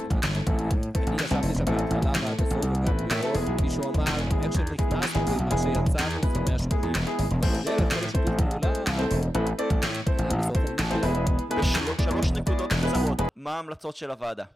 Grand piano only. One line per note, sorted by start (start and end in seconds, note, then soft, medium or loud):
0.34 0.40 E4 soft
0.34 0.40 A4 medium
0.46 0.69 A3 medium
0.46 0.69 C4 medium
0.46 0.69 E4 medium
0.46 0.69 A4 medium
0.94 1.11 A3 medium
0.94 1.11 C4 medium
0.94 1.11 E4 medium
0.94 1.11 A4 loud
1.30 1.47 A3 medium
1.30 1.47 C4 medium
1.30 1.47 E4 medium
1.30 1.47 A4 medium
1.66 1.94 A3 medium
1.66 1.94 C4 medium
1.66 1.94 E4 medium
1.66 1.94 A4 loud
2.26 2.32 E4 soft
2.26 2.32 A4 medium
2.38 2.61 A3 medium
2.38 2.61 C4 medium
2.38 2.61 E4 medium
2.38 2.61 A4 medium
2.86 3.03 A3 medium
2.86 3.03 C4 medium
2.86 3.03 E4 medium
2.86 3.03 B4 medium
3.11 3.33 E5 medium
3.22 3.35 A3 medium
3.22 3.35 C4 medium
3.22 3.33 E4 medium
3.22 3.35 A4 medium
3.34 4.02 G#3 medium
3.34 4.02 B3 medium
3.34 4.02 E4 medium
3.34 4.02 G#4 medium
3.34 3.57 G#5 medium
4.18 4.24 E4 medium
4.18 4.24 G#4 medium
4.30 4.53 G#3 medium
4.30 4.53 B3 medium
4.30 4.53 E4 medium
4.30 4.53 G#4 medium
4.78 4.95 G#3 medium
4.78 4.95 B3 medium
4.78 4.95 E4 medium
4.78 4.95 G#4 medium
5.14 5.31 G#3 medium
5.14 5.31 B3 medium
5.14 5.31 E4 medium
5.14 5.31 G#4 medium
5.50 5.78 G#3 medium
5.50 5.78 B3 medium
5.50 5.78 E4 medium
5.50 5.78 G#4 loud
6.10 6.16 E4 soft
6.10 6.16 G#4 medium
6.22 6.45 G#3 medium
6.22 6.45 B3 medium
6.22 6.45 E4 medium
6.22 6.45 B4 medium
6.70 6.87 G#3 medium
6.70 6.87 B3 medium
6.70 6.87 E4 medium
6.70 6.87 G#4 medium
7.06 7.23 G#3 medium
7.06 7.23 B3 medium
7.06 7.23 E4 medium
7.06 7.23 G#4 medium
7.42 7.54 A3 medium
7.42 7.54 C4 medium
7.42 7.54 E4 medium
7.42 7.54 A4 medium
7.42 7.54 C5 loud
7.66 7.88 A3 medium
7.66 7.89 C4 medium
7.66 7.89 E4 medium
7.66 7.89 A4 medium
7.66 7.89 D5 loud
8.14 8.36 A3 medium
8.14 8.37 C4 medium
8.14 8.37 E4 medium
8.14 8.37 A4 medium
8.14 8.37 C5 loud
8.62 8.79 A3 medium
8.62 8.79 C4 medium
8.62 8.79 E4 medium
8.62 8.79 A4 medium
8.62 8.79 C5 loud
8.98 9.15 A3 medium
8.98 9.15 C4 medium
8.98 9.15 E4 medium
8.98 9.15 A4 medium
8.98 9.15 C5 medium
9.34 9.45 A3 medium
9.34 9.46 C4 medium
9.34 9.46 E4 medium
9.34 9.46 A4 medium
9.34 9.46 B4 loud
9.58 9.80 A3 medium
9.58 9.81 C4 medium
9.58 9.81 E4 medium
9.58 9.81 A4 medium
9.58 9.81 D5 loud
10.06 10.28 A3 medium
10.06 10.29 C4 medium
10.06 10.29 E4 medium
10.06 10.29 A4 medium
10.06 10.29 C5 loud
10.54 10.71 A3 medium
10.54 10.71 C4 medium
10.54 10.71 E4 medium
10.54 10.71 A4 medium
10.54 10.71 C5 loud
10.78 11.01 A5 medium
10.90 11.02 A3 medium
10.90 11.03 C4 medium
10.90 11.01 E4 medium
10.90 11.03 A4 medium
10.90 11.03 C5 medium
11.02 11.41 G#3 medium
11.02 11.41 B3 medium
11.02 11.41 E4 medium
11.02 11.41 G#4 medium
11.02 11.41 B4 loud
11.02 11.25 E5 medium
11.50 11.73 G#3 loud
11.50 11.73 B3 medium
11.50 11.73 E4 medium
11.50 11.73 G#4 medium
11.50 11.73 B4 loud
11.98 12.21 G#3 medium
11.98 12.21 B3 medium
11.98 12.21 E4 medium
11.98 12.21 G#4 medium
11.98 12.21 D5 medium
12.46 12.63 G#3 medium
12.46 12.63 B3 medium
12.46 12.63 E4 medium
12.46 12.63 G#4 medium
12.46 12.63 D5 loud
12.82 12.99 G#3 medium
12.82 12.99 B3 medium
12.82 12.99 E4 medium
12.82 12.99 G#4 medium
12.82 12.99 B4 medium
13.18 13.29 G#3 medium
13.18 13.29 B3 medium
13.18 13.29 E4 medium
13.18 13.29 G#4 medium
13.18 13.29 B4 loud